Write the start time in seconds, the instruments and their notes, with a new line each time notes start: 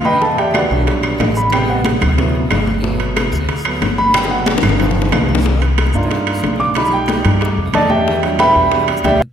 Already playing: upright bass E2
0.05 grand piano B4 D#5 G5 B5, high bongo, high conga
0.21 grand piano A4 A5, high bongo, high conga
0.38 grand piano G4 D5 E5 G5, high conga, high timbale
0.54 grand piano F#4 B4 D5 F#5, high bongo, high conga, high timbale, claves
0.70 upright bass B1, grand piano F#3 G3 D4, high bongo, high conga
0.87 high bongo, high conga, high timbale
1.03 high conga, high timbale, claves
1.19 upright bass A1, high bongo, low bongo, high conga, high timbale, low timbale
1.37 grand piano B5, high bongo
1.52 grand piano C3 G3 B3 G5, high bongo, high conga, high timbale, claves
1.69 grand piano F#5, high conga
1.84 high bongo, high conga, high timbale
2.01 upright bass D2, high bongo, low conga, high timbale, claves
2.18 grand piano C3 E3 F#3 B3, high bongo, high conga, high timbale
2.34 high conga
2.50 upright bass G1, high bongo, low bongo, high conga, high timbale, low timbale, claves
2.67 high bongo, high conga
2.83 grand piano F#3 A3 B3, high bongo, high conga
3.00 high conga, high timbale
3.16 high bongo, high conga, high timbale, claves
3.32 upright bass D2, high bongo, high conga
3.49 high bongo, high conga, high timbale
3.65 grand piano F#3 A3 B3, high conga, high timbale, claves
3.81 upright bass G1, high bongo, low bongo, high conga, high timbale
3.98 grand piano B5, high bongo, high conga
4.14 grand piano F#3 A3 B3 G5, high bongo, high conga, high timbale, claves
4.25 high bongo
4.31 grand piano F#5, high conga
4.46 high bongo, high conga, high timbale
4.58 low bongo
4.63 upright bass G1, low conga, high timbale, claves
4.69 low bongo
4.79 grand piano D#3 F3 B3, low bongo, high conga, high timbale
4.91 low bongo
4.96 high conga
5.02 low bongo
5.12 upright bass C2, low bongo, high conga, high timbale, low timbale, claves
5.29 high conga
5.35 low bongo
5.45 high bongo, high conga
5.62 high conga, high timbale
5.78 high bongo, high conga, high timbale
5.94 upright bass G2, grand piano A#3 D4 D#4 F4, high bongo, high conga
6.11 high bongo, high conga, high timbale
6.27 high conga, high timbale
6.43 upright bass B1, high bongo, low bongo, high conga, high timbale
6.60 grand piano D6, high bongo, high conga
6.75 grand piano G3 A3 D#4 B5, high bongo, high conga, high timbale
6.93 grand piano G5, high conga
7.08 high bongo, high conga, high timbale
7.25 upright bass G2, grand piano G3 A3 D#4, high bongo, low conga, high timbale
7.41 high bongo, high conga, high timbale
7.57 upright bass F2, high conga
7.73 upright bass E2, grand piano A4 D5 D#5 A5, high bongo, low bongo, high conga, high timbale
7.90 grand piano G4 D5 E5 G5, high bongo, high conga
8.07 high bongo, high conga
8.22 grand piano F#3 G3 D4, high conga, high timbale
8.39 grand piano B4 E5 G5 B5, high bongo, high conga, high timbale
8.55 upright bass E2, high bongo, high conga
8.71 high bongo, high conga, high timbale
8.88 high conga, high timbale
9.04 upright bass D2, grand piano G4 D5 E5 G5, high bongo, low bongo, high conga, high timbale